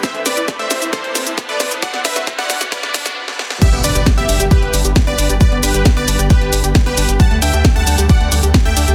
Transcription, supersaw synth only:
X:1
M:4/4
L:1/16
Q:1/4=134
K:G
V:1 name="Supersaw synth"
[ce]2 [Bd]2 z [ce]2 z [Ac]2 z3 [Bd]2 z | [df]2 [Be]2 z [df]2 z [Bd]2 z6 | [Ge]2 [Bd]2 z [Ge]2 z [GB]2 z3 [Bd]2 z | [Bd]2 [GB]2 z [Bd]2 z [GB]2 z3 [GB]2 z |
[fa]2 [eg]2 z [fa]2 z [df]2 z3 [eg]2 z |]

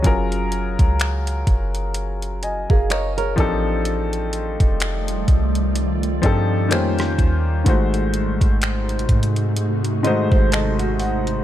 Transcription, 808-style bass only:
X:1
M:4/4
L:1/16
Q:"Swing 16ths" 1/4=63
K:Abdor
V:1 name="808-style bass" clef=bass
G,,,3 D,,3 G,,,4- G,,, G,,,3 =A,,,2- | =A,,,3 F,,,3 =C,,4 =G,,2 F,,2 E,,2 | A,,,3 A,,,3 A,,4- A,, A,,,4- A,,, |]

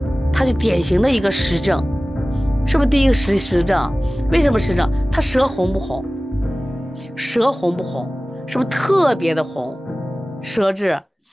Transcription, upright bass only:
X:1
M:4/4
L:1/16
Q:"Swing 16ths" 1/4=113
K:Cm
V:1 name="Upright bass" clef=bass
z D,, z D,,2 z D,, z3 D,,3 z F,, G,,, | z G,,, z G,,,2 z G,,, z3 G,,,3 z B,,, G,,, | z G,,, z G,,,2 z G,,, z8 G,,, | z16 |
z16 |]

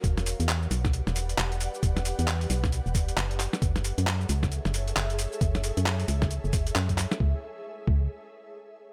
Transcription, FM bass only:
X:1
M:4/4
L:1/16
Q:"Swing 16ths" 1/4=134
K:C#m
V:1 name="FM bass" clef=bass
E,,,3 E,,3 B,,,3 E,,,3 E,,,3 z | E,,,3 E,,3 B,,,3 E,,,3 F,,,3 z | F,,,3 F,,3 C,,3 F,,,3 F,,,3 z | F,,,3 F,,3 C,,3 F,,,3 F,,3 z |
C,, z4 z C,,2 z8 |]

